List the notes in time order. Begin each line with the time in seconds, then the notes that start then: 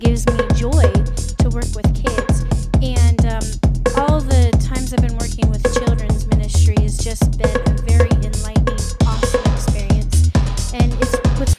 0.05 kick, closed hi-hat
0.16 closed hi-hat
0.27 E1, kick, cross-stick, open hi-hat
0.39 cross-stick, closed hi-hat
0.50 kick, closed hi-hat
0.61 closed hi-hat
0.72 E2, open hi-hat
0.84 cross-stick, closed hi-hat
0.95 kick, closed hi-hat
1.06 closed hi-hat
1.17 E1, open hi-hat
1.28 closed hi-hat
1.39 kick, closed hi-hat
1.51 closed hi-hat
1.62 E1, open hi-hat
1.73 closed hi-hat
1.84 kick, closed hi-hat
1.96 closed hi-hat
2.07 E1, cross-stick, open hi-hat
2.18 cross-stick, closed hi-hat
2.29 kick, closed hi-hat
2.40 closed hi-hat
2.51 E1, kick, open hi-hat
2.63 closed hi-hat
2.74 kick, closed hi-hat
2.85 closed hi-hat
2.96 E2, open hi-hat
3.08 closed hi-hat
3.19 kick, closed hi-hat
3.30 closed hi-hat
3.41 E1, open hi-hat
3.52 closed hi-hat
3.63 kick, closed hi-hat
3.75 closed hi-hat
3.86 E1, cross-stick, open hi-hat
3.97 cross-stick, closed hi-hat
4.08 kick, closed hi-hat
4.20 closed hi-hat
4.30 E2, open hi-hat
4.42 closed hi-hat
4.53 kick, closed hi-hat
4.64 closed hi-hat
4.75 E1, open hi-hat
4.87 closed hi-hat
4.98 kick, closed hi-hat
5.09 closed hi-hat
5.20 E1, open hi-hat
5.31 closed hi-hat
5.42 kick, closed hi-hat
5.54 closed hi-hat
5.65 E1, cross-stick, open hi-hat
5.76 cross-stick, closed hi-hat
5.87 kick, closed hi-hat
5.99 closed hi-hat
6.10 E1, kick, open hi-hat
6.21 closed hi-hat
6.32 kick, closed hi-hat
6.43 closed hi-hat
6.54 E2, open hi-hat
6.66 closed hi-hat
6.77 kick, closed hi-hat
6.88 closed hi-hat
6.99 E1, open hi-hat
7.11 closed hi-hat
7.22 kick, closed hi-hat
7.33 closed hi-hat
7.44 E1, kick, cross-stick, open hi-hat
7.55 cross-stick, closed hi-hat
7.66 kick, closed hi-hat
7.78 closed hi-hat
7.89 E2, open hi-hat
8.00 cross-stick, closed hi-hat
8.11 kick, closed hi-hat
8.23 closed hi-hat
8.34 E1, open hi-hat
8.45 closed hi-hat
8.56 kick, closed hi-hat
8.67 cross-stick, closed hi-hat
8.78 E1, open hi-hat
8.90 closed hi-hat
9.01 kick, closed hi-hat, crash
9.12 snare, closed hi-hat
9.23 E1, cross-stick, closed hi-hat, open hi-hat
9.34 cross-stick, snare, closed hi-hat
9.45 kick, snare, closed hi-hat
9.57 closed hi-hat
9.68 E1, kick, closed hi-hat, open hi-hat
9.79 closed hi-hat
9.90 kick, closed hi-hat
10.02 closed hi-hat
10.12 E2, closed hi-hat, open hi-hat
10.24 closed hi-hat
10.35 kick, snare, closed hi-hat
10.46 snare, closed hi-hat
10.57 E1, closed hi-hat, open hi-hat
10.69 closed hi-hat
10.80 kick, closed hi-hat
10.91 snare, closed hi-hat
11.02 E1, cross-stick, closed hi-hat, open hi-hat
11.13 cross-stick, closed hi-hat
11.24 kick, snare, closed hi-hat
11.36 snare, closed hi-hat
11.47 E2, closed hi-hat, open hi-hat